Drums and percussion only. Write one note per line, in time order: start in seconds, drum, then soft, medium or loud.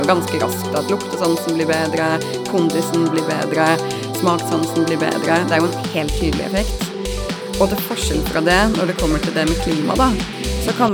0.04 closed hi-hat medium
0.04 tambourine soft
0.16 tambourine soft
0.27 closed hi-hat medium
0.27 tambourine medium
0.40 closed hi-hat soft
0.40 tambourine soft
0.52 closed hi-hat medium
0.52 tambourine soft
0.65 closed hi-hat soft
0.65 tambourine soft
0.76 closed hi-hat medium
0.76 tambourine medium
0.89 closed hi-hat soft
0.89 tambourine soft
1.00 closed hi-hat medium
1.00 tambourine medium
1.13 closed hi-hat soft
1.13 tambourine soft
1.25 closed hi-hat medium
1.25 tambourine medium
1.37 closed hi-hat soft
1.37 tambourine soft
1.49 closed hi-hat medium
1.49 tambourine soft
1.61 closed hi-hat soft
1.61 tambourine soft
1.73 closed hi-hat medium
1.73 tambourine medium
1.85 closed hi-hat soft
1.85 tambourine soft
1.97 closed hi-hat medium
1.97 tambourine soft
2.09 tambourine soft
2.21 closed hi-hat medium
2.21 tambourine medium
2.34 closed hi-hat soft
2.34 tambourine soft
2.45 closed hi-hat medium
2.45 tambourine soft
2.58 closed hi-hat soft
2.58 tambourine soft
2.70 closed hi-hat medium
2.70 tambourine medium
2.82 closed hi-hat medium
2.82 tambourine soft
2.94 closed hi-hat medium
2.94 tambourine soft
3.06 closed hi-hat soft
3.18 closed hi-hat medium
3.18 tambourine medium
3.30 closed hi-hat medium
3.30 tambourine soft
3.42 closed hi-hat medium
3.42 tambourine soft
3.54 closed hi-hat soft
3.54 tambourine soft
3.66 closed hi-hat medium
3.66 tambourine medium
3.78 closed hi-hat medium
3.78 tambourine soft
3.91 closed hi-hat medium
3.91 tambourine soft
4.03 closed hi-hat soft
4.03 tambourine soft
4.14 closed hi-hat medium
4.14 tambourine medium
4.27 closed hi-hat medium
4.27 tambourine soft
4.39 closed hi-hat medium
4.39 tambourine soft
4.51 closed hi-hat soft
4.51 tambourine soft
4.63 closed hi-hat medium
4.63 tambourine medium
4.76 closed hi-hat medium
4.76 tambourine soft
4.87 closed hi-hat medium
4.87 tambourine soft
5.00 closed hi-hat soft
5.00 tambourine soft
5.11 closed hi-hat medium
5.11 tambourine medium
5.23 closed hi-hat medium
5.23 tambourine soft
5.35 closed hi-hat medium
5.35 tambourine soft
5.48 closed hi-hat soft
5.48 tambourine soft
5.60 closed hi-hat medium
5.60 tambourine medium
5.72 closed hi-hat soft
5.72 tambourine soft
5.84 kick loud
5.84 snare soft
5.84 tambourine medium
5.96 tambourine soft
6.08 open hi-hat loud
6.08 tambourine medium
6.21 tambourine soft
6.33 kick loud
6.33 snare loud
6.33 snare soft
6.33 tambourine medium
6.45 tambourine soft
6.57 open hi-hat loud
6.57 tambourine medium
6.70 tambourine soft
6.81 kick loud
6.81 snare soft
6.81 tambourine medium
6.81 tambourine soft
7.05 open hi-hat medium
7.05 open hi-hat loud
7.05 tambourine medium
7.18 tambourine soft
7.29 kick loud
7.29 snare loud
7.29 snare medium
7.29 tambourine medium
7.29 tambourine soft
7.42 tambourine soft
7.53 open hi-hat loud
7.53 tambourine loud
7.53 tambourine medium
7.66 tambourine soft
7.78 kick loud
7.78 snare medium
7.78 tambourine medium
7.90 snare soft
7.90 tambourine soft
8.01 open hi-hat loud
8.01 tambourine loud
8.01 tambourine medium
8.14 tambourine soft
8.26 kick loud
8.26 snare medium
8.26 snare loud
8.26 tambourine medium
8.38 tambourine soft
8.50 open hi-hat loud
8.50 tambourine medium
8.63 tambourine soft
8.75 kick loud
8.75 snare medium
8.75 tambourine medium
8.87 snare soft
8.99 open hi-hat loud
8.99 tambourine medium
8.99 tambourine loud
9.13 tambourine soft
9.23 kick loud
9.23 snare medium
9.23 snare loud
9.23 tambourine medium
9.35 snare soft
9.35 tambourine soft
9.47 open hi-hat loud
9.47 tambourine medium
9.59 tambourine soft
9.71 kick loud
9.71 snare medium
9.71 tambourine medium
9.84 tambourine soft
9.95 open hi-hat loud
9.95 tambourine loud
9.95 tambourine medium
10.08 tambourine soft
10.18 kick loud
10.18 snare loud
10.18 snare medium
10.18 tambourine medium
10.33 tambourine soft
10.44 open hi-hat loud
10.44 tambourine loud
10.44 tambourine medium
10.56 tambourine soft
10.68 kick loud
10.68 snare medium
10.68 tambourine medium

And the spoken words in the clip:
jo ganske raskt at luktesansen blir bedre, kondisen blir bedre, smakssansen blir bedre. Det er jo en helt tydelig effekt. Og til forskjell fra det, når det kommer til det med klima, da, så kan